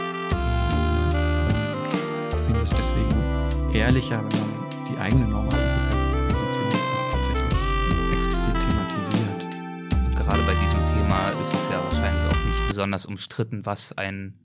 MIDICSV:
0, 0, Header, 1, 6, 480
1, 0, Start_track
1, 0, Tempo, 800000
1, 425, Time_signature, 6, 3, 24, 8
1, 7628, End_track
2, 0, Start_track
2, 0, Title_t, "Analog synth pad"
2, 0, Program_c, 0, 89
2, 0, Note_on_c, 0, 65, 66
2, 0, Note_on_c, 0, 69, 68
2, 0, Note_on_c, 0, 79, 67
2, 0, Note_on_c, 0, 88, 89
2, 409, Note_off_c, 0, 69, 0
2, 409, Note_off_c, 0, 88, 0
2, 421, Note_on_c, 0, 87, 82
2, 423, Note_on_c, 0, 62, 80
2, 1839, Note_off_c, 0, 65, 0
2, 1840, Note_off_c, 0, 79, 0
2, 1849, Note_off_c, 0, 87, 0
2, 1850, Note_off_c, 0, 62, 0
2, 1863, Note_on_c, 0, 76, 69
2, 1864, Note_on_c, 0, 83, 71
2, 1865, Note_on_c, 0, 86, 90
2, 1866, Note_on_c, 0, 60, 76
2, 3290, Note_off_c, 0, 83, 0
2, 3306, Note_on_c, 0, 79, 65
2, 4720, Note_off_c, 0, 76, 0
2, 4721, Note_off_c, 0, 86, 0
2, 4722, Note_off_c, 0, 60, 0
2, 4731, Note_off_c, 0, 79, 0
2, 4741, Note_on_c, 0, 79, 76
2, 4742, Note_on_c, 0, 69, 72
2, 4742, Note_on_c, 0, 88, 89
2, 4743, Note_on_c, 0, 81, 68
2, 6169, Note_off_c, 0, 69, 0
2, 6169, Note_off_c, 0, 88, 0
2, 6183, Note_on_c, 0, 77, 79
2, 6185, Note_on_c, 0, 82, 89
2, 7599, Note_off_c, 0, 79, 0
2, 7600, Note_off_c, 0, 81, 0
2, 7610, Note_off_c, 0, 77, 0
2, 7611, Note_off_c, 0, 82, 0
2, 7628, End_track
3, 0, Start_track
3, 0, Title_t, "Tenor saxophone"
3, 0, Program_c, 1, 66
3, 0, Note_on_c, 1, 67, 94
3, 72, Note_off_c, 1, 67, 0
3, 81, Note_on_c, 1, 67, 86
3, 200, Note_on_c, 1, 65, 102
3, 209, Note_off_c, 1, 67, 0
3, 673, Note_off_c, 1, 65, 0
3, 681, Note_on_c, 1, 62, 91
3, 897, Note_off_c, 1, 62, 0
3, 921, Note_on_c, 1, 62, 91
3, 1046, Note_on_c, 1, 60, 84
3, 1055, Note_off_c, 1, 62, 0
3, 1160, Note_on_c, 1, 58, 86
3, 1169, Note_off_c, 1, 60, 0
3, 1400, Note_on_c, 1, 57, 72
3, 1409, Note_off_c, 1, 58, 0
3, 1513, Note_off_c, 1, 57, 0
3, 1524, Note_on_c, 1, 58, 68
3, 1574, Note_off_c, 1, 58, 0
3, 1639, Note_on_c, 1, 60, 77
3, 1878, Note_on_c, 1, 62, 73
3, 1887, Note_off_c, 1, 60, 0
3, 2112, Note_off_c, 1, 62, 0
3, 3319, Note_on_c, 1, 62, 94
3, 3560, Note_on_c, 1, 67, 87
3, 3569, Note_off_c, 1, 62, 0
3, 3679, Note_on_c, 1, 69, 85
3, 3688, Note_off_c, 1, 67, 0
3, 3803, Note_on_c, 1, 71, 96
3, 3812, Note_off_c, 1, 69, 0
3, 4034, Note_off_c, 1, 71, 0
3, 4048, Note_on_c, 1, 72, 117
3, 4286, Note_on_c, 1, 71, 100
3, 4295, Note_off_c, 1, 72, 0
3, 4396, Note_off_c, 1, 71, 0
3, 4407, Note_on_c, 1, 69, 93
3, 4509, Note_off_c, 1, 69, 0
3, 4525, Note_on_c, 1, 67, 98
3, 5006, Note_on_c, 1, 65, 85
3, 5015, Note_off_c, 1, 67, 0
3, 5116, Note_off_c, 1, 65, 0
3, 5127, Note_on_c, 1, 64, 78
3, 5572, Note_off_c, 1, 64, 0
3, 6207, Note_on_c, 1, 67, 106
3, 6420, Note_off_c, 1, 67, 0
3, 6445, Note_on_c, 1, 63, 79
3, 6659, Note_off_c, 1, 63, 0
3, 6687, Note_on_c, 1, 63, 93
3, 6806, Note_on_c, 1, 60, 83
3, 6815, Note_off_c, 1, 63, 0
3, 6916, Note_off_c, 1, 60, 0
3, 6927, Note_on_c, 1, 60, 86
3, 7168, Note_on_c, 1, 62, 77
3, 7177, Note_off_c, 1, 60, 0
3, 7397, Note_off_c, 1, 62, 0
3, 7401, Note_on_c, 1, 67, 107
3, 7628, Note_off_c, 1, 67, 0
3, 7628, End_track
4, 0, Start_track
4, 0, Title_t, "Tine electric piano"
4, 0, Program_c, 2, 4
4, 0, Control_c, 2, 64, 127
4, 0, Note_on_c, 2, 53, 71
4, 0, Note_on_c, 2, 60, 62
4, 0, Note_on_c, 2, 67, 68
4, 0, Note_on_c, 2, 69, 73
4, 0, Note_on_c, 2, 76, 64
4, 387, Note_off_c, 2, 53, 0
4, 395, Note_on_c, 2, 51, 59
4, 396, Note_off_c, 2, 60, 0
4, 404, Note_off_c, 2, 76, 0
4, 413, Note_off_c, 2, 67, 0
4, 413, Note_on_c, 2, 58, 58
4, 422, Note_off_c, 2, 69, 0
4, 429, Note_on_c, 2, 62, 53
4, 432, Control_c, 2, 64, 0
4, 448, Note_on_c, 2, 65, 54
4, 465, Note_on_c, 2, 67, 70
4, 551, Control_c, 2, 64, 127
4, 1826, Note_off_c, 2, 51, 0
4, 1835, Note_off_c, 2, 58, 0
4, 1839, Note_on_c, 2, 50, 56
4, 1843, Note_off_c, 2, 62, 0
4, 1853, Note_off_c, 2, 65, 0
4, 1855, Note_on_c, 2, 60, 54
4, 1861, Note_off_c, 2, 67, 0
4, 1873, Note_on_c, 2, 62, 51
4, 1874, Control_c, 2, 64, 0
4, 1890, Note_on_c, 2, 64, 55
4, 1908, Note_on_c, 2, 71, 65
4, 1960, Control_c, 2, 64, 127
4, 3268, Note_off_c, 2, 50, 0
4, 3276, Note_off_c, 2, 60, 0
4, 3277, Note_on_c, 2, 48, 65
4, 3285, Note_off_c, 2, 62, 0
4, 3294, Note_off_c, 2, 64, 0
4, 3295, Note_on_c, 2, 60, 55
4, 3303, Note_off_c, 2, 71, 0
4, 3312, Note_on_c, 2, 62, 56
4, 3330, Note_on_c, 2, 64, 58
4, 3347, Note_on_c, 2, 74, 65
4, 4707, Note_off_c, 2, 48, 0
4, 4716, Note_off_c, 2, 60, 0
4, 4718, Note_on_c, 2, 53, 70
4, 4724, Note_off_c, 2, 62, 0
4, 4734, Note_off_c, 2, 64, 0
4, 4737, Note_on_c, 2, 60, 56
4, 4742, Note_off_c, 2, 74, 0
4, 4753, Control_c, 2, 64, 0
4, 4754, Note_on_c, 2, 64, 52
4, 4770, Note_on_c, 2, 67, 54
4, 4789, Note_on_c, 2, 69, 75
4, 4869, Control_c, 2, 64, 127
4, 6148, Note_off_c, 2, 53, 0
4, 6157, Note_off_c, 2, 60, 0
4, 6158, Note_on_c, 2, 51, 64
4, 6166, Note_off_c, 2, 64, 0
4, 6174, Note_off_c, 2, 67, 0
4, 6174, Note_on_c, 2, 58, 62
4, 6183, Note_off_c, 2, 69, 0
4, 6193, Control_c, 2, 64, 0
4, 6193, Note_on_c, 2, 74, 60
4, 6211, Note_on_c, 2, 65, 58
4, 6227, Note_on_c, 2, 67, 73
4, 6292, Control_c, 2, 64, 127
4, 7588, Note_off_c, 2, 51, 0
4, 7595, Note_on_c, 2, 46, 52
4, 7596, Note_off_c, 2, 58, 0
4, 7605, Note_off_c, 2, 74, 0
4, 7614, Note_off_c, 2, 65, 0
4, 7622, Note_off_c, 2, 67, 0
4, 7628, Note_off_c, 2, 46, 0
4, 7628, End_track
5, 0, Start_track
5, 0, Title_t, "Analog synth bass"
5, 0, Program_c, 3, 38
5, 194, Note_on_c, 3, 36, 94
5, 406, Note_off_c, 3, 36, 0
5, 433, Note_on_c, 3, 39, 101
5, 885, Note_off_c, 3, 39, 0
5, 902, Note_on_c, 3, 39, 46
5, 951, Note_off_c, 3, 39, 0
5, 1396, Note_on_c, 3, 39, 87
5, 1607, Note_off_c, 3, 39, 0
5, 1636, Note_on_c, 3, 34, 90
5, 1847, Note_off_c, 3, 34, 0
5, 1870, Note_on_c, 3, 36, 90
5, 2324, Note_off_c, 3, 36, 0
5, 2343, Note_on_c, 3, 35, 45
5, 2392, Note_off_c, 3, 35, 0
5, 3075, Note_on_c, 3, 35, 79
5, 3287, Note_off_c, 3, 35, 0
5, 3315, Note_on_c, 3, 36, 107
5, 3766, Note_off_c, 3, 36, 0
5, 3784, Note_on_c, 3, 36, 47
5, 3832, Note_off_c, 3, 36, 0
5, 4276, Note_on_c, 3, 36, 94
5, 4487, Note_off_c, 3, 36, 0
5, 4517, Note_on_c, 3, 31, 79
5, 4728, Note_off_c, 3, 31, 0
5, 4750, Note_on_c, 3, 29, 92
5, 5204, Note_off_c, 3, 29, 0
5, 5224, Note_on_c, 3, 36, 50
5, 5272, Note_off_c, 3, 36, 0
5, 5957, Note_on_c, 3, 36, 102
5, 6168, Note_off_c, 3, 36, 0
5, 6193, Note_on_c, 3, 39, 102
5, 6645, Note_off_c, 3, 39, 0
5, 6664, Note_on_c, 3, 39, 50
5, 6713, Note_off_c, 3, 39, 0
5, 7153, Note_on_c, 3, 39, 91
5, 7394, Note_on_c, 3, 33, 85
5, 7403, Note_off_c, 3, 39, 0
5, 7606, Note_off_c, 3, 33, 0
5, 7628, End_track
6, 0, Start_track
6, 0, Title_t, "Drums"
6, 182, Note_on_c, 9, 42, 61
6, 190, Note_on_c, 9, 36, 79
6, 242, Note_off_c, 9, 42, 0
6, 250, Note_off_c, 9, 36, 0
6, 423, Note_on_c, 9, 42, 75
6, 483, Note_off_c, 9, 42, 0
6, 667, Note_on_c, 9, 42, 43
6, 727, Note_off_c, 9, 42, 0
6, 898, Note_on_c, 9, 36, 89
6, 902, Note_on_c, 9, 42, 77
6, 958, Note_off_c, 9, 36, 0
6, 962, Note_off_c, 9, 42, 0
6, 1146, Note_on_c, 9, 42, 73
6, 1163, Note_on_c, 9, 38, 102
6, 1206, Note_off_c, 9, 42, 0
6, 1223, Note_off_c, 9, 38, 0
6, 1387, Note_on_c, 9, 42, 47
6, 1447, Note_off_c, 9, 42, 0
6, 1623, Note_on_c, 9, 42, 62
6, 1631, Note_on_c, 9, 36, 82
6, 1683, Note_off_c, 9, 42, 0
6, 1691, Note_off_c, 9, 36, 0
6, 1863, Note_on_c, 9, 42, 66
6, 1865, Note_on_c, 9, 36, 102
6, 1923, Note_off_c, 9, 42, 0
6, 1925, Note_off_c, 9, 36, 0
6, 2107, Note_on_c, 9, 42, 44
6, 2167, Note_off_c, 9, 42, 0
6, 2339, Note_on_c, 9, 36, 89
6, 2342, Note_on_c, 9, 42, 64
6, 2399, Note_off_c, 9, 36, 0
6, 2402, Note_off_c, 9, 42, 0
6, 2585, Note_on_c, 9, 42, 83
6, 2602, Note_on_c, 9, 38, 107
6, 2645, Note_off_c, 9, 42, 0
6, 2662, Note_off_c, 9, 38, 0
6, 2829, Note_on_c, 9, 42, 51
6, 2889, Note_off_c, 9, 42, 0
6, 3065, Note_on_c, 9, 42, 69
6, 3071, Note_on_c, 9, 36, 89
6, 3125, Note_off_c, 9, 42, 0
6, 3131, Note_off_c, 9, 36, 0
6, 3306, Note_on_c, 9, 42, 71
6, 3366, Note_off_c, 9, 42, 0
6, 3549, Note_on_c, 9, 42, 45
6, 3609, Note_off_c, 9, 42, 0
6, 3780, Note_on_c, 9, 36, 97
6, 3783, Note_on_c, 9, 42, 67
6, 3840, Note_off_c, 9, 36, 0
6, 3843, Note_off_c, 9, 42, 0
6, 4026, Note_on_c, 9, 42, 81
6, 4043, Note_on_c, 9, 38, 108
6, 4086, Note_off_c, 9, 42, 0
6, 4103, Note_off_c, 9, 38, 0
6, 4269, Note_on_c, 9, 42, 49
6, 4329, Note_off_c, 9, 42, 0
6, 4505, Note_on_c, 9, 42, 68
6, 4512, Note_on_c, 9, 36, 84
6, 4565, Note_off_c, 9, 42, 0
6, 4572, Note_off_c, 9, 36, 0
6, 4745, Note_on_c, 9, 42, 76
6, 4746, Note_on_c, 9, 36, 112
6, 4805, Note_off_c, 9, 42, 0
6, 4806, Note_off_c, 9, 36, 0
6, 4988, Note_on_c, 9, 42, 47
6, 5048, Note_off_c, 9, 42, 0
6, 5221, Note_on_c, 9, 36, 89
6, 5224, Note_on_c, 9, 42, 78
6, 5281, Note_off_c, 9, 36, 0
6, 5284, Note_off_c, 9, 42, 0
6, 5467, Note_on_c, 9, 42, 83
6, 5484, Note_on_c, 9, 38, 120
6, 5527, Note_off_c, 9, 42, 0
6, 5544, Note_off_c, 9, 38, 0
6, 5710, Note_on_c, 9, 42, 47
6, 5770, Note_off_c, 9, 42, 0
6, 5945, Note_on_c, 9, 42, 72
6, 5952, Note_on_c, 9, 36, 93
6, 6005, Note_off_c, 9, 42, 0
6, 6012, Note_off_c, 9, 36, 0
6, 6184, Note_on_c, 9, 42, 72
6, 6244, Note_off_c, 9, 42, 0
6, 6428, Note_on_c, 9, 42, 53
6, 6488, Note_off_c, 9, 42, 0
6, 6660, Note_on_c, 9, 36, 102
6, 6665, Note_on_c, 9, 42, 74
6, 6720, Note_off_c, 9, 36, 0
6, 6725, Note_off_c, 9, 42, 0
6, 6906, Note_on_c, 9, 42, 74
6, 6923, Note_on_c, 9, 38, 120
6, 6966, Note_off_c, 9, 42, 0
6, 6983, Note_off_c, 9, 38, 0
6, 7147, Note_on_c, 9, 42, 49
6, 7207, Note_off_c, 9, 42, 0
6, 7383, Note_on_c, 9, 42, 72
6, 7390, Note_on_c, 9, 36, 98
6, 7443, Note_off_c, 9, 42, 0
6, 7450, Note_off_c, 9, 36, 0
6, 7628, End_track
0, 0, End_of_file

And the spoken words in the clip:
Ähm, und finde es deswegen ehrlicher, wenn man die eigene normative Position auch tatsächlich explizit thematisiert. Und gerade bei diesem Thema ist es ja wahrscheinlich auch nicht besonders umstritten, was ein